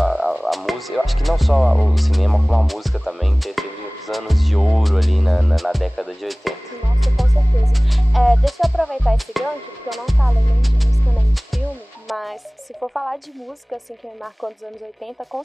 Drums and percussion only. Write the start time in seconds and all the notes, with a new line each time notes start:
0.53 cabasa
0.69 cross-stick, cabasa
1.25 cabasa
1.41 kick, cabasa
1.97 cabasa
2.13 cabasa
2.69 cabasa
2.86 kick, cabasa
3.42 cabasa
3.58 cross-stick, cabasa
4.14 cabasa
4.30 kick, cabasa
4.86 cabasa
5.02 cabasa
5.58 cabasa
5.75 kick, cabasa
6.30 cabasa
6.47 cross-stick, cabasa
7.03 cabasa
7.19 kick, cabasa
7.75 cabasa
7.91 cabasa
8.47 cabasa
8.64 kick, cabasa
9.20 cabasa
9.36 cross-stick, cabasa
9.92 cabasa
10.08 kick, cabasa
10.64 cabasa
10.81 cabasa
11.37 cabasa
11.53 kick, cabasa